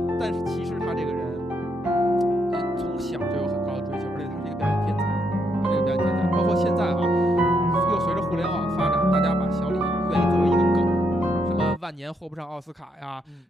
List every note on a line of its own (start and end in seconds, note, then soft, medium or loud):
0.00 1.84 F1 soft
0.00 1.85 F2 medium
0.00 2.69 F3 soft
0.00 0.19 A3 soft
0.00 0.91 C4 soft
0.00 1.15 E4 medium
0.00 1.85 F4 medium
0.00 0.46 G4 medium
0.00 1.83 F5 medium
0.00 0.45 G5 medium
0.09 0.80 A4 medium
0.09 0.79 A5 medium
0.20 0.68 A3 soft
0.45 1.85 C3 soft
0.45 1.50 G4 medium
0.45 1.05 G5 medium
0.69 1.60 A3 soft
0.80 1.86 A4 medium
0.80 1.85 A5 medium
0.92 1.38 C4 medium
1.16 1.86 E4 soft
1.39 2.29 C4 soft
1.50 3.93 G4 medium
1.50 2.07 G5 medium
1.62 1.86 A3 soft
1.84 4.66 C2 medium
1.84 4.67 F4 medium
1.84 4.66 F5 medium
2.06 2.97 A#3 soft
2.30 2.74 C4 soft
2.52 3.20 D4 medium
2.52 4.67 E4 medium
2.52 3.71 E5 loud
2.75 3.67 C4 medium
2.99 3.43 A#3 soft
3.20 4.66 G2 medium
3.20 3.91 D4 medium
3.20 4.66 D5 medium
3.44 4.37 A#3 soft
3.68 4.15 C4 medium
3.92 4.65 D4 medium
3.92 6.02 G4 medium
3.92 6.02 G5 medium
4.16 5.08 C4 medium
4.38 4.65 A#3 medium
4.61 6.01 G#1 medium
4.61 6.02 G#2 medium
4.61 6.02 G#4 medium
4.61 6.01 G#5 loud
4.86 5.30 G3 medium
4.98 5.99 A#4 medium
4.98 5.97 A#5 medium
5.09 5.53 C4 medium
5.32 5.74 G3 medium
5.54 6.02 C4 medium
5.64 6.02 C5 medium
5.64 6.01 C6 loud
5.76 6.01 G3 medium
5.99 7.41 F#2 medium
5.99 7.03 A#4 medium
5.99 7.01 A#5 loud
6.21 7.41 F3 medium
6.32 7.41 C5 medium
6.32 7.52 C6 loud
6.45 7.13 A#3 medium
6.67 7.40 C#4 medium
6.91 7.41 F4 medium
7.02 7.41 A#4 medium
7.02 7.41 A#5 loud
7.15 7.41 A#3 medium
7.37 8.80 E1 medium
7.37 8.81 E2 medium
7.37 8.81 B4 medium
7.37 8.81 B5 loud
7.62 8.81 E3 medium
7.74 10.21 C#5 medium
7.74 8.92 C#6 loud
7.85 8.55 G#3 medium
8.10 8.82 D#4 medium
8.32 8.81 E4 medium
8.44 8.82 D#5 medium
8.44 8.81 D#6 loud
8.56 8.82 G#3 medium
8.78 10.20 D2 medium
8.78 9.81 D5 medium
8.78 9.79 D6 loud
9.01 10.20 F#3 medium
9.13 10.20 E5 medium
9.13 10.31 E6 loud
9.24 9.91 A3 medium
9.46 10.19 C#4 medium
9.70 10.19 F#4 medium
9.80 10.20 D5 medium
9.80 10.19 D6 loud
9.92 10.19 A3 medium
10.14 11.78 F1 medium
10.14 11.78 F2 medium
10.14 11.78 G#4 medium
10.14 11.78 G#5 loud
10.40 11.33 G3 medium
10.52 11.59 A#4 medium
10.52 11.59 A#5 loud
10.63 11.11 A#3 medium
10.87 11.78 D#4 medium
11.12 11.78 A#3 medium
11.22 11.78 C5 medium
11.22 11.78 C6 loud
11.35 11.78 G3 medium
11.59 11.78 C3 medium
11.59 11.78 A#4 medium
11.59 11.78 A#5 loud